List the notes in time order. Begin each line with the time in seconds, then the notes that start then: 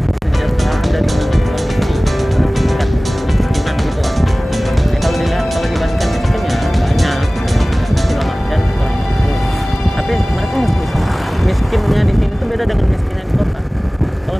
0.34 G1 F3 A3 D4 F4 G4 B4, kick, closed hi-hat, shaker
0.47 G3
0.58 G2 B3 D4 F4 G4 B4, open hi-hat, high conga, shaker
0.71 G1 A3 D4 F4 G4 B4, closed hi-hat, shaker
0.84 F3 D5, kick, snare, closed hi-hat, shaker
0.96 G1 G3, high conga
1.07 A3 B3 D4 F4 G4 B4 C5, muted clean electric guitar stroke, open hi-hat, low conga, shaker
1.21 D4, closed hi-hat, low conga, shaker
1.32 F3 D4 F4 G4 B4 D5, kick, closed hi-hat, shaker
1.45 G3 A3 D4 F4 G4 B4, high conga, shaker
1.57 B3, open hi-hat, shaker
1.69 G1 D4 F4 G4 A4, closed hi-hat, shaker
1.81 F3 A3 D4 F4 G4 A4 B4, kick, snare, closed hi-hat, high conga, shaker
1.94 G1 G3, closed hi-hat, shaker
2.06 C2 B3 C4 D4 E4 G4 B4 D5, open hi-hat, shaker
2.19 C4, closed hi-hat, high conga, shaker
2.31 C2 E3 C4 D4 E4 G4 B4, kick, closed hi-hat, shaker
2.44 G3
2.55 G1 B3 C4 E4 G4 B4, open hi-hat, high conga, shaker
2.68 C2 C4 D4 E4 G4 B4, closed hi-hat, shaker
2.80 E3, kick, snare, closed hi-hat, shaker
2.93 C2 G3, high conga
3.04 B3 C4 D4 E4 G4 B4, muted clean electric guitar stroke, open hi-hat, low conga, shaker
3.17 C4, closed hi-hat, shaker
3.29 E3 C4 E4 G4 B4, kick, closed hi-hat, shaker
3.42 G3 C4 D4 E4 G4 B4, high conga, shaker
3.54 B3, open hi-hat, shaker
3.66 C2 C4 E4 G4 B4, closed hi-hat, shaker
3.78 E3 C4 D4 E4 G4 B4, kick, snare, closed hi-hat, high conga, shaker
3.91 C2 G3, closed hi-hat, shaker
4.03 C2 B3 C4 D4 E4 G4 D5 E5, open hi-hat, shaker
4.15 C4, muted clean electric guitar stroke, closed hi-hat, high conga, shaker
4.27 A1 E3 A3 C4 E4 G4 A4 B4 C5 G5 E6, kick, closed hi-hat, shaker
4.41 G3
4.52 A2 A3 C4 E4 G4 B4, open hi-hat, high conga, shaker
4.65 A1 A3 C4 E4 G4 B4, closed hi-hat, shaker
4.77 E3 D5, kick, snare, closed hi-hat, shaker
4.89 A1 G3, high conga
5.01 A3 C4 E4 G4 B4 C5, muted clean electric guitar stroke, open hi-hat, low conga, shaker
5.14 C4, closed hi-hat, low conga, shaker
5.25 E3 C4 E4 G4 A4 E5, kick, closed hi-hat, shaker
5.39 G3 A3 C4 E4 G4 B4, high conga, shaker
5.51 A3, open hi-hat, shaker
5.63 A1 C4 E4 G4 A4, closed hi-hat, shaker
5.75 E3 A3 C4 E4 G4 B4 E5, kick, snare, closed hi-hat, high conga, shaker
5.88 A1 G3, closed hi-hat, shaker
6.00 A1 A3 C4 E4 G4 D5 F5, open hi-hat, shaker
6.12 C4, muted clean electric guitar stroke, closed hi-hat, high conga, shaker
6.24 D2 F3 A3 C4 D4 E4 F4 A4 C5 D6, kick, closed hi-hat, shaker
6.38 A3, closed hi-hat
6.48 A1 C4 D4 F4 A4, open hi-hat, high conga, shaker
6.62 D2 A3 D4 E4 F4 C5, closed hi-hat, shaker
6.74 F3, kick, snare, closed hi-hat, shaker
6.86 D2 A3, closed hi-hat, high conga, shaker
6.98 A3 C4 D4 F4 C5 F5, muted clean electric guitar stroke, open hi-hat, low conga, shaker
7.11 D4, closed hi-hat, shaker
7.22 F3 C4 D4 F4 B4, kick, closed hi-hat, shaker
7.35 A3 C4 D4 F4 E5, closed hi-hat, high conga, shaker
7.48 C4, open hi-hat, shaker
7.59 D2 C4 D4 F4 B4, closed hi-hat, shaker
7.72 F3 A3 D4 E4 F4 C5, kick, snare, closed hi-hat, high conga, shaker
7.85 A3, closed hi-hat, shaker
7.96 F2 A3 C4 D4 E4 F4 E5, open hi-hat, shaker
8.09 D4, muted clean electric guitar stroke, closed hi-hat, high conga, shaker
8.18 G1 F3 A3 B3 D4 F4 G4 F5 G5 B5 D6, kick, snare
8.22 G4 B4